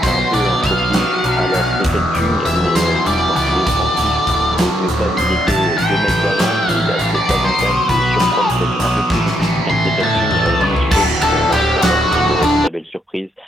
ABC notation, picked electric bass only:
X:1
M:6/8
L:1/8
Q:3/8=66
K:D
V:1 name="Picked electric bass" clef=bass
B,,, B,,, B,,,2 B,,, B,,, | E,,, E,,, E,,, E,, E,,, C,, | D,,, D,,, D,,,2 D,,, D,,, | A,,, A,,, A,,, A,, A,,, A,,, |
B,,, B,,, B,,,2 B,,, B,,, | A,,, A,,, A,,, A,, A,,, C,, | D,,, D,,, D,,, D,,, D,,, D,,, |]